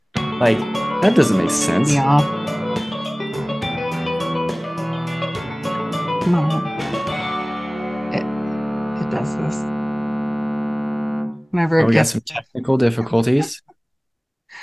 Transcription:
0.16 1.89 D2 medium
0.16 0.29 D2 loud
0.16 0.74 D3 medium
0.16 0.45 F#3 medium
0.16 1.03 C#4 medium
0.16 0.32 F#4 medium
0.16 1.60 F#4 medium
0.16 kick loud
0.16 closed hi-hat medium
0.32 0.47 A4 medium
0.45 0.57 D2 medium
0.45 2.17 F#3 medium
0.45 0.61 F#4 medium
0.45 closed hi-hat medium
0.62 0.75 A4 medium
0.74 0.98 D2 medium
0.74 2.46 D3 medium
0.74 0.90 C#5 medium
0.74 closed hi-hat medium
0.90 1.04 B4 medium
1.03 1.86 C#4 medium
1.03 1.19 C#5 medium
1.03 snare loud
1.03 closed hi-hat medium
1.20 1.33 D5 medium
1.31 1.89 A2 medium
1.31 1.79 D3 medium
1.31 1.47 C#5 medium
1.31 closed hi-hat medium
1.47 1.61 D5 medium
1.61 1.86 F#4 medium
1.61 1.74 C#5 medium
1.61 closed hi-hat medium
1.75 1.90 C#5 medium
1.89 2.01 A1 medium
1.89 3.32 D2 medium
1.89 3.59 C#4 medium
1.89 2.03 A4 medium
1.89 kick loud
1.89 closed hi-hat medium
2.04 2.19 A4 medium
2.18 2.42 A1 medium
2.18 3.62 F#3 medium
2.18 2.33 C#5 medium
2.18 closed hi-hat medium
2.33 2.47 A4 medium
2.47 2.70 A1 medium
2.47 4.19 D3 medium
2.47 2.62 D5 medium
2.47 closed hi-hat medium
2.62 2.76 B4 medium
2.76 2.92 A4 medium
2.76 kick medium
2.76 snare loud
2.76 closed hi-hat medium
2.92 3.06 C#5 medium
3.05 3.20 D5 medium
3.05 closed hi-hat medium
3.20 3.34 G4 medium
3.33 3.45 C#2 medium
3.33 3.62 D2 medium
3.33 3.48 A4 medium
3.33 closed hi-hat medium
3.49 3.63 C#5 medium
3.62 5.31 E2 medium
3.62 3.74 E2 medium
3.62 3.78 A3 medium
3.62 3.77 G4 medium
3.62 kick loud
3.62 closed hi-hat medium
3.77 4.49 B3 medium
3.77 3.91 B4 medium
3.91 4.03 E2 medium
3.91 5.32 G3 medium
3.91 4.06 G4 medium
3.91 closed hi-hat medium
4.06 4.20 B4 medium
4.20 4.43 E2 medium
4.20 5.31 E3 medium
4.20 4.35 C#5 medium
4.20 closed hi-hat medium
4.35 4.50 B4 medium
4.49 4.64 A3 medium
4.49 4.63 C#5 medium
4.49 snare loud
4.49 closed hi-hat medium
4.64 5.35 B3 soft
4.64 4.79 D5 medium
4.77 5.32 B2 medium
4.77 5.24 E3 medium
4.77 4.93 C#5 medium
4.77 closed hi-hat medium
4.93 5.07 D5 medium
5.07 6.79 D4 medium
5.07 5.21 C#5 medium
5.07 closed hi-hat medium
5.22 5.36 C#5 medium
5.35 5.47 D2 medium
5.35 7.06 D2 medium
5.35 6.22 C#4 medium
5.35 5.50 A4 medium
5.35 kick loud
5.35 closed hi-hat medium
5.51 5.64 A4 medium
5.63 5.87 A1 medium
5.63 7.10 F#3 medium
5.63 5.79 C#5 medium
5.63 closed hi-hat medium
5.80 5.93 A4 medium
5.91 6.15 A1 medium
5.91 7.08 D3 medium
5.91 6.07 D5 medium
5.91 closed hi-hat medium
6.08 6.22 B4 medium
6.21 7.05 C#4 medium
6.21 6.36 A4 medium
6.21 kick medium
6.21 snare loud
6.21 closed hi-hat medium
6.36 6.50 C#5 medium
6.50 7.08 A2 medium
6.50 6.64 D5 medium
6.50 closed hi-hat medium
6.65 6.80 G4 medium
6.77 6.90 C#2 medium
6.77 7.04 F#4 medium
6.77 6.93 A4 medium
6.77 snare medium
6.93 7.08 C#5 medium
6.93 snare medium
7.07 11.19 D2 medium
7.07 11.23 D2 medium
7.07 11.25 D3 medium
7.07 7.16 D5 medium
7.07 kick medium
7.07 crash medium
7.11 11.27 F#3 medium
7.11 11.24 F#5 medium
7.16 11.32 F#4 medium
7.16 7.20 A5 medium
7.20 11.32 D6 medium

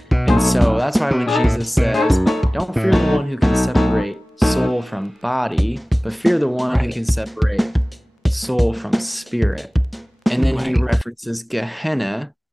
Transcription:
0.11 0.26 B2 medium
0.11 kick medium
0.28 0.56 B1 loud
0.28 0.48 D#4 medium
0.28 0.48 A4 medium
0.28 0.49 C#5 loud
0.28 kick loud
0.28 closed hi-hat medium
0.45 snare soft
0.61 0.75 B1 medium
0.61 kick medium
0.61 closed hi-hat medium
0.78 snare soft
0.94 muted slap bass stroke soft
0.94 snare loud
0.94 closed hi-hat medium
1.11 1.25 B2 loud
1.26 1.46 D#4 medium
1.26 1.47 A4 loud
1.26 1.47 D#5 medium
1.26 snare soft
1.26 closed hi-hat medium
1.44 1.58 A2 medium
1.44 kick medium
1.60 muted slap bass stroke soft
1.60 closed hi-hat medium
1.77 1.91 B2 medium
1.77 kick medium
1.93 2.13 D#4 medium
1.93 2.14 A4 medium
1.93 2.14 C#5 medium
1.93 snare soft
1.93 closed hi-hat medium
2.10 2.24 F#2 medium
2.10 kick loud
2.26 2.40 D#4 medium
2.26 2.40 A4 medium
2.26 2.41 C#5 loud
2.26 snare loud
2.26 closed hi-hat loud
2.43 kick medium
2.59 muted slap bass stroke soft
2.59 closed hi-hat medium
2.76 2.90 A2 medium
2.92 3.15 B1 loud
2.92 3.15 D#4 loud
2.92 3.15 A4 loud
2.92 3.16 C#5 loud
2.92 kick medium
2.92 snare loud
2.92 crash medium
3.42 3.65 B1 loud
3.42 3.65 D#4 medium
3.42 3.65 A4 medium
3.42 3.65 C#5 loud
3.42 kick loud
3.42 snare loud
3.75 3.98 B1 loud
3.75 3.97 D#4 medium
3.75 3.98 A4 medium
3.75 3.98 C#5 medium
3.75 kick medium
3.75 snare loud
4.42 4.64 B1 loud
4.42 4.64 D#4 loud
4.42 4.65 A4 loud
4.42 4.65 C#5 medium
4.42 kick loud
4.42 snare medium
4.42 crash medium
5.58 kick loud
5.58 closed hi-hat medium
5.75 snare soft
5.92 kick medium
5.92 closed hi-hat medium
6.08 snare soft
6.25 snare medium
6.25 closed hi-hat medium
6.58 snare soft
6.58 closed hi-hat medium
6.75 kick medium
6.91 closed hi-hat medium
7.08 kick medium
7.26 snare soft
7.26 closed hi-hat medium
7.42 kick medium
7.59 snare loud
7.59 closed hi-hat medium
7.75 kick medium
7.91 closed hi-hat medium
8.25 kick loud
8.25 closed hi-hat medium
8.42 snare soft
8.59 kick medium
8.59 closed hi-hat medium
8.76 snare soft
8.93 snare loud
8.93 closed hi-hat medium
9.26 closed hi-hat medium
9.42 kick medium
9.58 closed hi-hat medium
9.76 kick medium
9.92 snare soft
9.92 closed hi-hat medium
10.26 snare loud
10.26 closed hi-hat medium
10.43 kick medium
10.59 snare soft
10.59 closed hi-hat medium
10.76 kick medium
10.92 kick loud
10.92 closed hi-hat medium

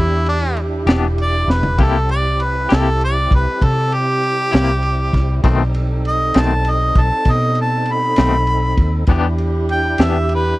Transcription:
0.00 0.84 E2 medium
0.00 1.63 D4 medium
0.00 1.76 D4 medium
0.00 0.27 E4 medium
0.00 1.76 E4 medium
0.00 5.39 E4 medium
0.00 1.63 G4 medium
0.00 1.77 G4 medium
0.26 0.57 D4 loud
0.26 ride medium
0.57 ride medium
0.86 1.44 E1 medium
0.86 1.07 B3 medium
0.86 1.07 D4 medium
0.86 1.06 G4 medium
0.86 snare loud
0.86 ride medium
0.90 1.08 E3 medium
1.18 ride medium
1.22 1.52 D5 loud
1.48 1.76 E1 medium
1.48 1.79 B4 medium
1.48 snare medium
1.63 floor tom medium
1.78 2.66 C2 medium
1.78 1.97 C3 medium
1.78 8.90 G3 medium
1.78 1.97 A#3 medium
1.78 5.41 C4 medium
1.78 1.98 E4 medium
1.78 5.41 E4 medium
1.78 5.41 G4 medium
1.78 1.98 G4 medium
1.78 5.42 G4 medium
1.78 2.10 A4 medium
1.78 kick loud
1.78 ride medium
2.09 2.44 D5 loud
2.09 ride medium
2.40 2.76 B4 medium
2.40 ride medium
2.69 3.28 C2 medium
2.69 2.90 C3 medium
2.69 2.89 A#3 medium
2.69 2.89 E4 medium
2.69 2.88 G4 medium
2.69 snare loud
2.69 ride medium
2.74 3.02 A4 medium
3.01 3.32 D5 loud
3.01 ride medium
3.31 3.45 C2 medium
3.31 kick medium
3.31 ride medium
3.35 3.66 B4 medium
3.62 4.49 C3 loud
3.62 3.95 A4 loud
3.62 kick medium
3.62 ride medium
3.92 5.41 G4 loud
3.92 ride medium
4.23 ride medium
4.51 5.10 C2 medium
4.51 4.72 C3 medium
4.51 4.71 A#3 medium
4.51 4.71 E4 medium
4.51 4.70 G4 medium
4.51 snare loud
4.51 ride medium
4.83 ride medium
5.13 5.42 C2 loud
5.13 kick medium
5.13 snare soft
5.13 ride medium
5.44 6.31 B1 medium
5.44 5.62 B2 medium
5.44 5.63 D#3 medium
5.44 5.63 A3 medium
5.44 9.04 C4 medium
5.44 5.63 C4 medium
5.44 9.05 D#4 medium
5.44 8.90 D#4 medium
5.44 9.05 A4 medium
5.44 8.90 A4 medium
5.44 kick loud
5.44 ride medium
5.74 ride medium
6.05 6.41 D#5 loud
6.05 ride medium
6.34 6.92 B1 medium
6.34 6.54 B2 medium
6.34 6.54 D#3 medium
6.34 6.53 A3 medium
6.34 6.53 C4 medium
6.34 snare loud
6.34 ride medium
6.40 6.72 A5 loud
6.65 ride medium
6.70 7.03 D#5 medium
6.95 7.10 B1 loud
6.95 kick medium
6.95 ride medium
7.02 7.33 A5 loud
7.25 8.13 B2 loud
7.25 kick medium
7.25 ride medium
7.31 7.58 D#5 loud
7.55 ride medium
7.61 7.94 A5 medium
7.86 ride medium
7.92 9.07 B5 loud
8.16 8.74 B1 medium
8.16 8.37 B2 medium
8.16 8.37 D#3 medium
8.16 8.36 A3 medium
8.16 8.36 C4 medium
8.16 snare loud
8.16 ride medium
8.47 ride medium
8.77 9.06 D#2 loud
8.77 kick medium
8.77 ride medium
9.07 9.95 E2 medium
9.07 9.27 E3 medium
9.07 9.27 B3 medium
9.07 10.59 D4 medium
9.07 9.27 D4 loud
9.07 10.59 E4 medium
9.07 10.59 G4 medium
9.07 kick loud
9.07 ride medium
9.11 9.28 G4 medium
9.38 ride medium
9.69 10.03 G5 loud
9.69 ride medium
9.98 10.56 E2 medium
9.98 10.19 E3 medium
9.98 10.18 B3 medium
9.98 10.18 D4 medium
9.98 10.18 G4 medium
9.98 10.30 E5 loud
9.98 snare loud
9.98 ride medium
10.29 ride medium
10.35 10.59 B4 medium

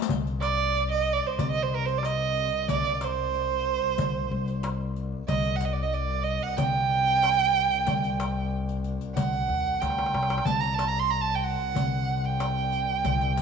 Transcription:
0.02 riq medium
0.09 1.18 C2 medium
0.09 5.28 C2 medium
0.09 riq medium
0.09 darbuka dum medium
0.27 riq soft
0.41 0.87 D5 loud
0.41 riq soft
0.41 darbuka tek medium
0.74 riq soft
0.92 1.14 D#5 medium
1.13 1.28 D5 medium
1.26 1.41 C5 medium
1.39 2.48 C3 medium
1.39 1.50 D5 medium
1.39 riq medium
1.39 darbuka dum medium
1.51 1.64 D#5 medium
1.63 1.76 C5 medium
1.71 1.87 A#4 medium
1.71 darbuka ka soft
1.86 2.00 C5 medium
1.86 riq soft
1.99 2.07 D5 medium
2.03 2.69 D#5 medium
2.03 riq soft
2.03 darbuka tek medium
2.37 riq soft
2.53 darbuka ka soft
2.68 3.77 C2 medium
2.68 2.94 D5 loud
2.68 riq medium
2.68 darbuka dum medium
2.85 riq soft
2.94 3.05 D5 medium
3.01 4.74 C5 medium
3.01 riq soft
3.01 darbuka tek medium
3.34 riq soft
3.98 4.26 C2 medium
3.98 riq medium
3.98 darbuka dum medium
4.31 5.13 C2 medium
4.31 darbuka ka soft
4.48 riq soft
4.63 riq soft
4.63 darbuka tek medium
4.96 riq soft
5.12 darbuka ka soft
5.28 6.37 C2 medium
5.28 10.45 C2 medium
5.28 5.58 D#5 medium
5.28 riq medium
5.28 darbuka dum medium
5.45 riq soft
5.56 5.67 F#5 medium
5.61 riq soft
5.65 5.75 D#5 medium
5.73 5.84 D5 medium
5.82 5.85 D#5 medium
5.82 5.95 D#5 medium
5.93 6.25 D5 medium
5.93 riq soft
6.23 6.44 D#5 medium
6.43 6.58 F#5 medium
6.58 7.67 C3 medium
6.58 8.48 G5 loud
6.58 riq medium
6.58 darbuka dum loud
6.91 darbuka ka soft
7.07 riq soft
7.22 riq soft
7.22 darbuka tek medium
7.55 riq soft
7.72 darbuka ka soft
7.87 8.96 C2 medium
7.87 riq medium
7.87 darbuka dum medium
8.04 riq soft
8.04 darbuka ka soft
8.20 riq soft
8.20 darbuka tek medium
8.53 darbuka ka soft
8.69 riq soft
8.69 darbuka ka soft
8.84 riq soft
9.01 riq soft
9.01 darbuka ka soft
9.16 9.44 C2 medium
9.16 9.82 F#5 medium
9.16 riq medium
9.16 darbuka dum medium
9.33 riq soft
9.33 darbuka ka soft
9.49 9.78 D#2 medium
9.49 darbuka ka soft
9.66 riq soft
9.66 darbuka ka soft
9.80 10.11 D2 medium
9.80 10.47 G5 medium
9.80 riq soft
9.80 darbuka tek medium
9.90 darbuka ka medium
9.98 darbuka tek medium
10.06 darbuka ka medium
10.13 10.43 C2 medium
10.13 darbuka tek medium
10.23 darbuka ka medium
10.30 riq soft
10.30 darbuka tek medium
10.38 darbuka ka medium
10.45 11.54 C2 medium
10.45 13.41 C2 medium
10.45 10.62 A5 loud
10.45 riq medium
10.45 darbuka dum medium
10.60 10.76 A#5 medium
10.60 riq soft
10.74 10.89 A5 medium
10.79 riq medium
10.79 darbuka tek medium
10.88 11.01 A#5 medium
10.99 11.12 C6 medium
11.10 11.23 A#5 medium
11.10 riq soft
11.21 11.37 A5 medium
11.35 11.46 G5 medium
11.44 12.26 F#5 medium
11.75 12.84 C3 medium
11.75 riq medium
11.75 darbuka dum medium
12.08 darbuka ka soft
12.25 13.41 G5 medium
12.40 riq medium
12.40 darbuka tek medium
12.72 riq soft
12.90 darbuka ka soft
13.04 13.41 C2 medium
13.04 riq medium
13.04 darbuka dum medium
13.21 riq soft
13.37 riq medium

